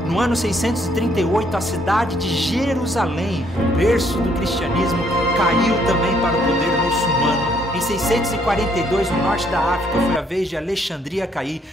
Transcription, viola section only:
0.00 3.32 D#4 soft
3.58 3.84 C#4 medium
3.58 7.98 F4 medium
3.87 3.95 C4 medium
4.15 4.23 A#3 medium
4.42 4.50 C4 medium
4.69 4.95 C#4 medium
5.53 5.79 C#4 medium
5.82 5.90 C4 medium
6.09 6.17 A#3 medium
6.38 6.63 C#4 medium
6.66 6.74 C4 soft
6.94 7.02 A#3 medium
7.21 7.46 C#4 medium
7.48 7.56 C4 medium
7.75 7.83 A#3 medium
8.02 8.27 C#4 medium
8.02 10.16 F4 medium
8.29 8.37 C4 soft
8.56 8.64 A#3 medium
8.83 8.91 C4 soft
9.11 9.36 C#4 medium
9.93 10.16 C#4 medium

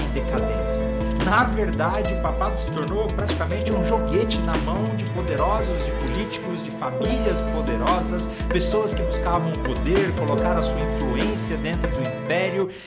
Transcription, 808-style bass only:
0.00 0.36 A1 loud
0.38 0.81 A1 loud
0.80 0.92 A#1 medium
0.90 1.00 A1 loud
1.00 1.33 A1 loud
1.32 1.42 A2 loud
1.42 1.75 A1 loud
1.73 1.91 A2 loud
1.89 2.04 A1 loud
2.05 2.25 A1 loud
2.26 2.69 A1 loud
2.67 2.89 E3 loud
2.88 3.08 A1 loud
3.09 3.19 A1 loud
3.19 3.69 E2 loud
3.71 4.14 A1 loud
4.13 4.25 A2 loud
4.23 4.33 A1 loud
4.34 4.67 A1 loud
4.65 4.75 A#1 loud
4.76 5.19 A2 loud
5.17 5.29 C2 loud
5.28 5.38 A2 loud
5.38 5.58 A1 loud
5.59 6.19 A1 loud
7.05 8.00 A1 loud
7.98 8.16 A#1 loud
8.14 8.29 A1 loud
8.40 8.70 A1 loud
8.92 9.35 A1 loud
9.34 9.56 E3 loud
9.55 9.75 A1 loud
9.76 9.98 A1 loud
9.96 10.06 E3 loud
10.07 10.17 E2 loud
10.17 10.37 A2 loud
10.38 11.33 A1 loud
11.32 11.49 A2 loud
11.47 11.62 A1 loud
11.73 11.96 A1 loud
11.94 12.04 E3 loud

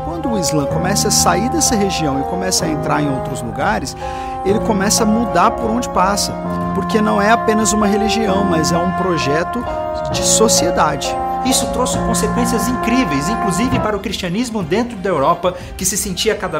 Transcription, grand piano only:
0.00 0.71 D#2 soft
0.00 0.24 G5 soft
0.00 0.23 G#5 soft
0.23 0.71 G#5 soft
0.71 2.55 D#2 soft
1.19 1.95 G5 soft
1.67 2.13 F5 soft
2.14 2.60 G5 soft
2.60 4.46 G#1 soft
3.05 3.81 G#5 soft
3.53 4.01 G5 soft
4.00 4.50 G#5 soft
4.49 6.39 A#1 medium
4.98 5.76 F5 soft
5.49 5.97 D#5 soft
5.97 6.72 F5 soft
6.44 7.18 F2 soft
6.91 7.64 F5 soft
7.37 7.82 D#5 soft
7.83 8.28 F5 soft
8.29 10.08 F2 medium
8.75 9.48 F5 soft
9.22 9.67 D#5 soft
9.67 10.12 F5 soft
10.11 11.89 A#1 medium
10.57 11.31 F5 soft
11.04 11.49 D#5 soft
11.50 11.94 F5 soft
11.93 13.70 A#1 medium
12.37 13.10 G5 soft
12.82 13.28 F5 soft
13.28 13.74 G5 soft
13.72 13.87 C2 medium

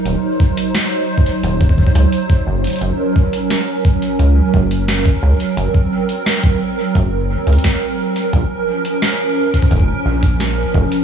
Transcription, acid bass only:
0.05 0.16 D#1 loud
1.44 1.85 D#1 loud
1.95 2.06 C#2 loud
2.47 2.69 F#1 medium
2.81 2.92 F#1 medium
4.19 4.41 C#2 medium
4.54 5.13 F#1 medium
5.23 5.34 C#2 medium
5.57 5.68 F#1 loud
6.95 7.37 F#1 medium
7.47 7.58 C#2 loud
8.33 8.44 A#1 loud
9.71 9.93 F1 medium
10.06 10.64 A#1 medium
10.74 10.85 F1 loud

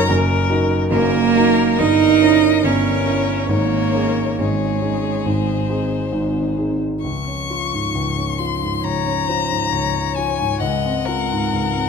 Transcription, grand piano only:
0.00 0.09 F#1 medium
0.00 0.09 F#2 medium
0.00 0.13 D#4 medium
0.00 0.13 F#4 medium
0.00 0.12 A#4 medium
0.09 0.49 F#1 medium
0.09 0.49 F#2 medium
0.50 0.88 D#4 medium
0.50 0.88 F#4 medium
0.50 0.88 A#4 medium
0.91 1.34 F#1 medium
0.91 1.34 F#2 medium
1.36 1.76 D#4 medium
1.36 1.77 F#4 soft
1.36 1.77 A#4 medium
1.80 2.21 G1 medium
1.80 2.21 G2 medium
2.21 2.59 C#4 medium
2.21 2.59 E4 medium
2.21 2.60 A#4 medium
2.63 3.04 G1 medium
2.63 3.04 G2 medium
3.06 3.46 C#4 soft
3.06 3.46 E4 soft
3.06 3.46 A#4 soft
3.49 3.93 G#1 medium
3.49 3.93 G#2 medium
3.94 4.35 C#4 medium
3.94 4.35 D#4 soft
3.94 4.35 G#4 medium
4.38 4.81 G#1 medium
4.38 4.81 G#2 medium
4.82 5.21 C#4 soft
4.82 5.21 D#4 soft
4.82 5.21 G#4 soft
5.26 5.67 G#1 soft
5.26 5.67 G#2 medium
5.69 6.08 C4 soft
5.69 6.08 D#4 medium
5.69 6.09 G#4 medium
6.12 6.55 G#1 medium
6.12 6.55 G#2 medium
6.57 6.99 C4 soft
6.57 6.99 D#4 soft
6.57 6.99 G#4 soft
7.04 7.94 C#2 medium
7.27 7.63 C#4 soft
7.50 7.86 F4 soft
7.73 8.08 G#2 soft
7.95 8.83 C#2 medium
8.18 8.53 C#4 soft
8.40 8.75 F4 soft
8.62 8.97 G#2 soft
8.84 9.71 C#2 soft
9.07 9.41 C#4 soft
9.30 9.63 F4 soft
9.50 9.85 G#2 soft
9.72 10.58 C#2 soft
9.95 10.30 C#4 soft
10.18 10.53 F4 soft
10.40 10.61 G#2 soft
10.61 11.51 C#2 medium
10.86 11.20 C4 medium
11.08 11.43 F4 soft
11.32 11.65 G#2 soft
11.53 11.88 C#2 medium
11.75 11.88 C4 soft

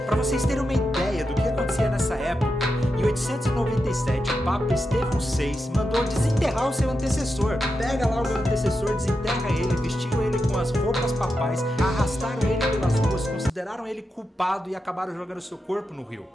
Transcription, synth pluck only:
0.12 0.28 A4 medium
0.32 0.48 B4 medium
0.53 0.69 C5 medium
0.74 0.90 A4 medium
0.96 1.26 C5 medium
1.27 1.34 A4 medium
1.37 1.53 E5 medium
1.57 1.73 C5 medium
1.79 1.95 E5 medium
2.00 2.15 A4 medium
2.20 2.36 B4 medium
2.41 2.57 G#4 medium
2.62 2.92 B4 medium
2.94 3.01 A4 medium
3.03 3.43 B4 medium
3.45 3.61 G#4 medium
3.66 3.82 A4 medium
3.87 4.03 B4 medium
4.08 4.24 G#4 medium
4.29 4.59 B4 medium
4.61 4.68 G#4 medium
4.70 4.86 E5 medium
4.91 5.07 B4 medium
8.45 8.61 E5 medium
8.66 8.82 A4 medium
8.87 9.03 B4 medium
9.08 9.24 G#4 medium
9.29 9.59 B4 medium
9.60 9.68 A4 medium
9.70 10.09 B4 medium
10.12 10.28 G#4 loud
10.33 10.49 A4 medium
10.54 10.70 B4 medium
10.74 10.90 G#4 medium
10.96 11.26 B4 medium
11.27 11.35 G#4 medium
11.37 11.53 E5 medium
11.58 11.74 B4 medium
11.79 11.95 A4 medium
11.99 12.15 B4 medium
12.21 12.37 C5 medium
12.41 12.57 A4 medium
12.62 12.92 C5 medium
12.94 13.01 A4 medium
13.04 13.43 B4 medium
13.45 13.50 A4 medium

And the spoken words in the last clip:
Para vocês terem uma ideia do que acontecia nessa época, em 897 o Papa Estevão VI mandou desenterrar o seu antecessor. Pega lá o meu antecessor, desenterra ele, vestiram ele com as roupas papais, arrastaram ele pelas ruas, consideraram ele culpado e acabaram jogando seu corpo no rio.